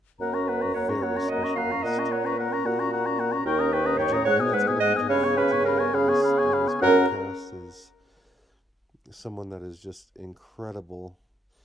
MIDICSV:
0, 0, Header, 1, 6, 480
1, 0, Start_track
1, 0, Key_signature, 6, "major"
1, 0, Tempo, 543478
1, 183, Time_signature, 6, 3, 24, 8
1, 4500, Tempo, 573614
1, 8137, End_track
2, 0, Start_track
2, 0, Title_t, "Flute"
2, 0, Program_c, 0, 73
2, 174, Note_on_c, 0, 82, 38
2, 300, Note_on_c, 0, 85, 36
2, 314, Note_off_c, 0, 82, 0
2, 431, Note_on_c, 0, 82, 36
2, 444, Note_off_c, 0, 85, 0
2, 546, Note_on_c, 0, 85, 35
2, 559, Note_off_c, 0, 82, 0
2, 665, Note_off_c, 0, 85, 0
2, 670, Note_on_c, 0, 82, 36
2, 785, Note_on_c, 0, 85, 37
2, 798, Note_off_c, 0, 82, 0
2, 912, Note_on_c, 0, 82, 35
2, 925, Note_off_c, 0, 85, 0
2, 1033, Note_on_c, 0, 85, 35
2, 1046, Note_off_c, 0, 82, 0
2, 1149, Note_off_c, 0, 85, 0
2, 1155, Note_on_c, 0, 82, 43
2, 1273, Note_on_c, 0, 85, 37
2, 1286, Note_off_c, 0, 82, 0
2, 1396, Note_on_c, 0, 82, 37
2, 1409, Note_off_c, 0, 85, 0
2, 1515, Note_on_c, 0, 85, 38
2, 1528, Note_off_c, 0, 82, 0
2, 1631, Note_off_c, 0, 85, 0
2, 1636, Note_on_c, 0, 82, 39
2, 1754, Note_on_c, 0, 85, 42
2, 1767, Note_off_c, 0, 82, 0
2, 1876, Note_on_c, 0, 82, 37
2, 1889, Note_off_c, 0, 85, 0
2, 1999, Note_on_c, 0, 85, 43
2, 2012, Note_off_c, 0, 82, 0
2, 2109, Note_off_c, 0, 85, 0
2, 2114, Note_on_c, 0, 82, 43
2, 2228, Note_on_c, 0, 85, 41
2, 2241, Note_off_c, 0, 82, 0
2, 2352, Note_on_c, 0, 82, 45
2, 2365, Note_off_c, 0, 85, 0
2, 2468, Note_on_c, 0, 85, 51
2, 2481, Note_off_c, 0, 82, 0
2, 2577, Note_off_c, 0, 85, 0
2, 2583, Note_on_c, 0, 82, 49
2, 2703, Note_on_c, 0, 85, 42
2, 2716, Note_off_c, 0, 82, 0
2, 2820, Note_on_c, 0, 82, 49
2, 2833, Note_off_c, 0, 85, 0
2, 2933, Note_on_c, 0, 85, 45
2, 2946, Note_off_c, 0, 82, 0
2, 3044, Note_off_c, 0, 85, 0
2, 3049, Note_on_c, 0, 85, 52
2, 3170, Note_on_c, 0, 87, 45
2, 3183, Note_off_c, 0, 85, 0
2, 3292, Note_on_c, 0, 85, 49
2, 3306, Note_off_c, 0, 87, 0
2, 3410, Note_on_c, 0, 87, 49
2, 3423, Note_off_c, 0, 85, 0
2, 3528, Note_off_c, 0, 87, 0
2, 3533, Note_on_c, 0, 85, 47
2, 3657, Note_on_c, 0, 87, 50
2, 3670, Note_off_c, 0, 85, 0
2, 3760, Note_off_c, 0, 87, 0
2, 3766, Note_on_c, 0, 90, 63
2, 3889, Note_on_c, 0, 87, 58
2, 3902, Note_off_c, 0, 90, 0
2, 4016, Note_on_c, 0, 90, 60
2, 4029, Note_off_c, 0, 87, 0
2, 4128, Note_on_c, 0, 87, 51
2, 4142, Note_off_c, 0, 90, 0
2, 4246, Note_off_c, 0, 87, 0
2, 4251, Note_on_c, 0, 90, 59
2, 4386, Note_on_c, 0, 87, 52
2, 4399, Note_off_c, 0, 90, 0
2, 4505, Note_off_c, 0, 87, 0
2, 4512, Note_on_c, 0, 83, 57
2, 4627, Note_on_c, 0, 85, 52
2, 4640, Note_off_c, 0, 83, 0
2, 4742, Note_on_c, 0, 83, 54
2, 4754, Note_off_c, 0, 85, 0
2, 4858, Note_on_c, 0, 85, 55
2, 4870, Note_off_c, 0, 83, 0
2, 4972, Note_off_c, 0, 85, 0
2, 4978, Note_on_c, 0, 83, 58
2, 5093, Note_on_c, 0, 85, 51
2, 5105, Note_off_c, 0, 83, 0
2, 5213, Note_on_c, 0, 83, 54
2, 5226, Note_off_c, 0, 85, 0
2, 5333, Note_on_c, 0, 85, 61
2, 5346, Note_off_c, 0, 83, 0
2, 5452, Note_off_c, 0, 85, 0
2, 5458, Note_on_c, 0, 83, 53
2, 5576, Note_on_c, 0, 85, 51
2, 5588, Note_off_c, 0, 83, 0
2, 5705, Note_on_c, 0, 83, 53
2, 5717, Note_off_c, 0, 85, 0
2, 5825, Note_on_c, 0, 85, 48
2, 5837, Note_off_c, 0, 83, 0
2, 5946, Note_off_c, 0, 85, 0
2, 5953, Note_on_c, 0, 82, 78
2, 6218, Note_off_c, 0, 82, 0
2, 8137, End_track
3, 0, Start_track
3, 0, Title_t, "Oboe"
3, 0, Program_c, 1, 68
3, 186, Note_on_c, 1, 78, 42
3, 302, Note_on_c, 1, 82, 35
3, 315, Note_off_c, 1, 78, 0
3, 430, Note_on_c, 1, 78, 35
3, 443, Note_off_c, 1, 82, 0
3, 543, Note_on_c, 1, 82, 30
3, 556, Note_off_c, 1, 78, 0
3, 665, Note_off_c, 1, 82, 0
3, 670, Note_on_c, 1, 78, 37
3, 793, Note_on_c, 1, 82, 37
3, 806, Note_off_c, 1, 78, 0
3, 908, Note_on_c, 1, 78, 42
3, 922, Note_off_c, 1, 82, 0
3, 1032, Note_on_c, 1, 82, 37
3, 1046, Note_off_c, 1, 78, 0
3, 1152, Note_off_c, 1, 82, 0
3, 1159, Note_on_c, 1, 78, 39
3, 1266, Note_on_c, 1, 82, 36
3, 1279, Note_off_c, 1, 78, 0
3, 1393, Note_on_c, 1, 78, 41
3, 1407, Note_off_c, 1, 82, 0
3, 1514, Note_on_c, 1, 82, 34
3, 1527, Note_off_c, 1, 78, 0
3, 1627, Note_off_c, 1, 82, 0
3, 1632, Note_on_c, 1, 78, 48
3, 1760, Note_on_c, 1, 82, 41
3, 1773, Note_off_c, 1, 78, 0
3, 1875, Note_on_c, 1, 78, 43
3, 1888, Note_off_c, 1, 82, 0
3, 1992, Note_on_c, 1, 82, 40
3, 2005, Note_off_c, 1, 78, 0
3, 2107, Note_off_c, 1, 82, 0
3, 2113, Note_on_c, 1, 78, 45
3, 2235, Note_on_c, 1, 82, 44
3, 2248, Note_off_c, 1, 78, 0
3, 2347, Note_on_c, 1, 78, 48
3, 2360, Note_off_c, 1, 82, 0
3, 2470, Note_on_c, 1, 82, 46
3, 2483, Note_off_c, 1, 78, 0
3, 2582, Note_off_c, 1, 82, 0
3, 2587, Note_on_c, 1, 78, 43
3, 2705, Note_on_c, 1, 82, 42
3, 2719, Note_off_c, 1, 78, 0
3, 2823, Note_on_c, 1, 78, 46
3, 2837, Note_off_c, 1, 82, 0
3, 2934, Note_on_c, 1, 82, 44
3, 2947, Note_off_c, 1, 78, 0
3, 3051, Note_off_c, 1, 82, 0
3, 3056, Note_on_c, 1, 79, 59
3, 3185, Note_on_c, 1, 82, 52
3, 3199, Note_off_c, 1, 79, 0
3, 3296, Note_on_c, 1, 79, 51
3, 3310, Note_off_c, 1, 82, 0
3, 3408, Note_on_c, 1, 82, 45
3, 3421, Note_off_c, 1, 79, 0
3, 3520, Note_off_c, 1, 82, 0
3, 3526, Note_on_c, 1, 79, 57
3, 3643, Note_on_c, 1, 82, 56
3, 3657, Note_off_c, 1, 79, 0
3, 3763, Note_off_c, 1, 82, 0
3, 3768, Note_on_c, 1, 78, 60
3, 3884, Note_on_c, 1, 80, 55
3, 3897, Note_off_c, 1, 78, 0
3, 4006, Note_on_c, 1, 78, 58
3, 4019, Note_off_c, 1, 80, 0
3, 4135, Note_on_c, 1, 80, 54
3, 4149, Note_off_c, 1, 78, 0
3, 4250, Note_off_c, 1, 80, 0
3, 4255, Note_on_c, 1, 78, 54
3, 4384, Note_on_c, 1, 80, 48
3, 4397, Note_off_c, 1, 78, 0
3, 4494, Note_off_c, 1, 80, 0
3, 4500, Note_on_c, 1, 77, 66
3, 4620, Note_on_c, 1, 80, 55
3, 4633, Note_off_c, 1, 77, 0
3, 4735, Note_on_c, 1, 77, 55
3, 4747, Note_off_c, 1, 80, 0
3, 4853, Note_on_c, 1, 80, 50
3, 4865, Note_off_c, 1, 77, 0
3, 4962, Note_off_c, 1, 80, 0
3, 4967, Note_on_c, 1, 77, 59
3, 5077, Note_on_c, 1, 80, 57
3, 5090, Note_off_c, 1, 77, 0
3, 5210, Note_on_c, 1, 77, 58
3, 5223, Note_off_c, 1, 80, 0
3, 5328, Note_on_c, 1, 80, 62
3, 5340, Note_off_c, 1, 77, 0
3, 5447, Note_off_c, 1, 80, 0
3, 5452, Note_on_c, 1, 77, 52
3, 5579, Note_on_c, 1, 80, 52
3, 5591, Note_off_c, 1, 77, 0
3, 5703, Note_on_c, 1, 77, 49
3, 5716, Note_off_c, 1, 80, 0
3, 5826, Note_on_c, 1, 80, 41
3, 5838, Note_off_c, 1, 77, 0
3, 5936, Note_off_c, 1, 80, 0
3, 5941, Note_on_c, 1, 78, 76
3, 6145, Note_off_c, 1, 78, 0
3, 8137, End_track
4, 0, Start_track
4, 0, Title_t, "Clarinet"
4, 0, Program_c, 2, 71
4, 182, Note_on_c, 2, 70, 54
4, 409, Note_on_c, 2, 71, 59
4, 422, Note_off_c, 2, 70, 0
4, 647, Note_off_c, 2, 71, 0
4, 652, Note_on_c, 2, 73, 60
4, 764, Note_off_c, 2, 73, 0
4, 888, Note_on_c, 2, 73, 63
4, 1135, Note_on_c, 2, 75, 70
4, 1148, Note_off_c, 2, 73, 0
4, 1368, Note_off_c, 2, 75, 0
4, 1373, Note_on_c, 2, 77, 72
4, 1612, Note_on_c, 2, 75, 73
4, 1626, Note_off_c, 2, 77, 0
4, 1865, Note_on_c, 2, 73, 64
4, 1878, Note_off_c, 2, 75, 0
4, 1990, Note_on_c, 2, 71, 66
4, 2003, Note_off_c, 2, 73, 0
4, 2100, Note_on_c, 2, 70, 74
4, 2113, Note_off_c, 2, 71, 0
4, 2337, Note_off_c, 2, 70, 0
4, 2342, Note_on_c, 2, 66, 73
4, 3040, Note_off_c, 2, 66, 0
4, 3050, Note_on_c, 2, 70, 83
4, 3285, Note_on_c, 2, 71, 80
4, 3299, Note_off_c, 2, 70, 0
4, 3515, Note_on_c, 2, 73, 80
4, 3528, Note_off_c, 2, 71, 0
4, 3748, Note_off_c, 2, 73, 0
4, 3754, Note_on_c, 2, 73, 96
4, 3866, Note_off_c, 2, 73, 0
4, 4002, Note_on_c, 2, 71, 71
4, 4114, Note_off_c, 2, 71, 0
4, 4241, Note_on_c, 2, 75, 98
4, 4355, Note_off_c, 2, 75, 0
4, 4500, Note_on_c, 2, 73, 93
4, 4725, Note_off_c, 2, 73, 0
4, 4730, Note_on_c, 2, 71, 86
4, 4962, Note_on_c, 2, 70, 82
4, 4975, Note_off_c, 2, 71, 0
4, 5204, Note_on_c, 2, 68, 83
4, 5217, Note_off_c, 2, 70, 0
4, 5941, Note_off_c, 2, 68, 0
4, 5946, Note_on_c, 2, 70, 96
4, 6148, Note_off_c, 2, 70, 0
4, 8137, End_track
5, 0, Start_track
5, 0, Title_t, "French horn"
5, 0, Program_c, 3, 60
5, 182, Note_on_c, 3, 58, 36
5, 302, Note_on_c, 3, 61, 36
5, 316, Note_off_c, 3, 58, 0
5, 428, Note_on_c, 3, 58, 39
5, 442, Note_off_c, 3, 61, 0
5, 543, Note_on_c, 3, 61, 34
5, 556, Note_off_c, 3, 58, 0
5, 662, Note_off_c, 3, 61, 0
5, 668, Note_on_c, 3, 58, 34
5, 791, Note_on_c, 3, 61, 35
5, 805, Note_off_c, 3, 58, 0
5, 904, Note_on_c, 3, 58, 38
5, 917, Note_off_c, 3, 61, 0
5, 1032, Note_on_c, 3, 61, 39
5, 1046, Note_off_c, 3, 58, 0
5, 1138, Note_off_c, 3, 61, 0
5, 1143, Note_on_c, 3, 58, 35
5, 1269, Note_on_c, 3, 61, 37
5, 1283, Note_off_c, 3, 58, 0
5, 1379, Note_on_c, 3, 58, 36
5, 1393, Note_off_c, 3, 61, 0
5, 1502, Note_on_c, 3, 61, 33
5, 1515, Note_off_c, 3, 58, 0
5, 1622, Note_off_c, 3, 61, 0
5, 1627, Note_on_c, 3, 58, 47
5, 1743, Note_on_c, 3, 61, 41
5, 1756, Note_off_c, 3, 58, 0
5, 1857, Note_on_c, 3, 58, 41
5, 1871, Note_off_c, 3, 61, 0
5, 1981, Note_on_c, 3, 61, 41
5, 1995, Note_off_c, 3, 58, 0
5, 2092, Note_off_c, 3, 61, 0
5, 2097, Note_on_c, 3, 58, 43
5, 2221, Note_on_c, 3, 61, 41
5, 2234, Note_off_c, 3, 58, 0
5, 2334, Note_on_c, 3, 58, 43
5, 2348, Note_off_c, 3, 61, 0
5, 2467, Note_on_c, 3, 61, 45
5, 2480, Note_off_c, 3, 58, 0
5, 2575, Note_off_c, 3, 61, 0
5, 2581, Note_on_c, 3, 58, 39
5, 2696, Note_on_c, 3, 61, 44
5, 2709, Note_off_c, 3, 58, 0
5, 2815, Note_on_c, 3, 58, 42
5, 2828, Note_off_c, 3, 61, 0
5, 2935, Note_on_c, 3, 61, 42
5, 2949, Note_off_c, 3, 58, 0
5, 3044, Note_off_c, 3, 61, 0
5, 3049, Note_on_c, 3, 63, 55
5, 3164, Note_on_c, 3, 61, 53
5, 3177, Note_off_c, 3, 63, 0
5, 3279, Note_on_c, 3, 63, 49
5, 3292, Note_off_c, 3, 61, 0
5, 3398, Note_on_c, 3, 61, 52
5, 3411, Note_off_c, 3, 63, 0
5, 3514, Note_off_c, 3, 61, 0
5, 3519, Note_on_c, 3, 63, 50
5, 3639, Note_on_c, 3, 61, 48
5, 3652, Note_off_c, 3, 63, 0
5, 3751, Note_off_c, 3, 61, 0
5, 3756, Note_on_c, 3, 56, 61
5, 3883, Note_on_c, 3, 59, 60
5, 3896, Note_off_c, 3, 56, 0
5, 3998, Note_on_c, 3, 56, 55
5, 4011, Note_off_c, 3, 59, 0
5, 4124, Note_on_c, 3, 59, 56
5, 4138, Note_off_c, 3, 56, 0
5, 4239, Note_off_c, 3, 59, 0
5, 4244, Note_on_c, 3, 56, 53
5, 4372, Note_on_c, 3, 59, 52
5, 4385, Note_off_c, 3, 56, 0
5, 4494, Note_off_c, 3, 59, 0
5, 4499, Note_on_c, 3, 61, 52
5, 4610, Note_on_c, 3, 59, 55
5, 4622, Note_off_c, 3, 61, 0
5, 4725, Note_on_c, 3, 61, 51
5, 4737, Note_off_c, 3, 59, 0
5, 4847, Note_on_c, 3, 59, 54
5, 4859, Note_off_c, 3, 61, 0
5, 4956, Note_off_c, 3, 59, 0
5, 4961, Note_on_c, 3, 61, 52
5, 5079, Note_on_c, 3, 59, 51
5, 5092, Note_off_c, 3, 61, 0
5, 5199, Note_on_c, 3, 61, 55
5, 5212, Note_off_c, 3, 59, 0
5, 5320, Note_on_c, 3, 59, 61
5, 5333, Note_off_c, 3, 61, 0
5, 5440, Note_off_c, 3, 59, 0
5, 5445, Note_on_c, 3, 61, 48
5, 5568, Note_on_c, 3, 59, 51
5, 5581, Note_off_c, 3, 61, 0
5, 5697, Note_on_c, 3, 61, 52
5, 5709, Note_off_c, 3, 59, 0
5, 5821, Note_on_c, 3, 59, 45
5, 5834, Note_off_c, 3, 61, 0
5, 5930, Note_off_c, 3, 59, 0
5, 5935, Note_on_c, 3, 61, 68
5, 6142, Note_off_c, 3, 61, 0
5, 8137, End_track
6, 0, Start_track
6, 0, Title_t, "Bassoon"
6, 0, Program_c, 4, 70
6, 180, Note_on_c, 4, 42, 49
6, 823, Note_off_c, 4, 42, 0
6, 902, Note_on_c, 4, 42, 46
6, 1542, Note_off_c, 4, 42, 0
6, 1621, Note_on_c, 4, 46, 56
6, 2256, Note_off_c, 4, 46, 0
6, 2345, Note_on_c, 4, 46, 55
6, 2972, Note_off_c, 4, 46, 0
6, 3053, Note_on_c, 4, 39, 68
6, 3680, Note_off_c, 4, 39, 0
6, 3766, Note_on_c, 4, 44, 67
6, 4413, Note_off_c, 4, 44, 0
6, 4498, Note_on_c, 4, 49, 72
6, 5121, Note_off_c, 4, 49, 0
6, 5205, Note_on_c, 4, 49, 69
6, 5858, Note_off_c, 4, 49, 0
6, 5944, Note_on_c, 4, 42, 85
6, 6147, Note_off_c, 4, 42, 0
6, 8137, End_track
0, 0, End_of_file